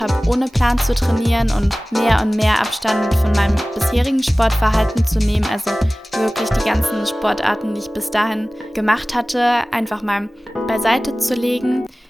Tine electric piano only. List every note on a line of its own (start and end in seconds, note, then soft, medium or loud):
0.09 0.18 C4 medium
0.09 0.18 D4 medium
0.09 0.18 G4 medium
0.09 0.18 A4 medium
0.09 0.18 B4 loud
1.02 1.17 C4 medium
1.02 1.17 D4 medium
1.02 1.17 G4 medium
1.02 1.17 A4 medium
1.02 1.17 B4 medium
1.95 2.10 C4 medium
1.95 2.10 D4 medium
1.95 2.10 G4 medium
1.95 2.10 A4 medium
1.95 2.10 B4 loud
2.88 3.79 F4 loud
2.88 3.79 G4 medium
2.88 3.79 C5 medium
2.88 3.79 D5 medium
2.88 3.79 E5 loud
3.81 3.90 F4 medium
3.81 3.90 G4 medium
3.81 3.90 C5 medium
3.81 3.90 D5 medium
3.81 3.90 E5 medium
4.74 4.89 F4 medium
4.74 4.89 G4 medium
4.74 4.89 C5 medium
4.74 4.89 D5 medium
4.74 4.89 E5 medium
5.67 5.82 F4 medium
5.67 5.82 G4 medium
5.67 5.82 C5 medium
5.67 5.82 D5 medium
5.67 5.82 E5 loud
6.13 6.28 F4 medium
6.13 6.28 G4 medium
6.13 6.28 C5 medium
6.13 6.28 D5 medium
6.13 6.28 G5 medium
6.37 6.48 F4 medium
6.37 6.48 G4 medium
6.37 6.48 C5 medium
6.37 6.48 D5 medium
6.37 6.48 E5 medium
6.51 6.58 F4 medium
6.51 6.58 G4 medium
6.51 6.58 C5 medium
6.51 6.58 D5 medium
6.51 6.58 E5 medium
6.60 6.82 D4 medium
6.60 6.82 E4 medium
6.60 6.82 A4 medium
6.60 6.82 B4 medium
6.60 6.82 C#5 medium
6.83 10.53 D4 medium
6.83 10.53 E4 medium
6.83 10.53 A4 medium
6.83 10.53 B4 medium
6.83 10.53 C#5 medium
10.55 11.87 A3 medium
10.55 11.87 B3 medium
10.55 11.87 E4 medium
10.55 11.87 F#4 medium
10.55 11.87 G#4 medium